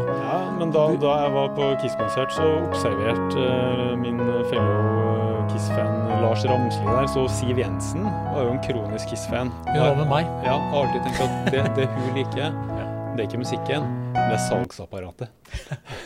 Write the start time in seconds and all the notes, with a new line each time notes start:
Already playing: B2
0.07 C#3 E4 G#4 C#5
0.48 G#3
0.86 C#3
1.24 G#3 D#5
1.61 E5
1.99 C#5
2.36 F#2 G#4 A#4 D#5
2.72 C#3 C#5
3.10 F#3 C#4 A#4
3.47 A#2
4.19 B4
4.55 G#2 E4 G#4 C#5
4.96 E3
5.34 G#2
5.70 E3 D#5
6.10 G#2 C5 D#5 F#5
6.47 D#3 G#5
6.86 C#2 E5 G#5 C#6
7.25 G#2
7.65 C#3
8.04 E3 G#5
8.26 F#5
8.47 E5
8.89 E5
9.29 E2
9.67 B2 F#5
10.07 E3
10.45 F#3 A5
10.82 E3 G#5
11.19 B2 F#5
11.57 A2 C#5 E5
11.96 E3
12.33 C#4
12.69 E4
13.07 C#4
13.45 E3
13.82 B2
14.15 F#3 D#5 F#5
14.54 B2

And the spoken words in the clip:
ja, men da, da, jeg var på Kiss-konsert, så observerte uh, min fellow uh, Kiss-fan Lars Ramsli der, så Siv Jensen var jo en kronisk Kiss-fan. Hun var med meg. Ja, har alltid tenkt at det, det hun liker, ja. det er ikke musikken. Men det er salgsapparatet.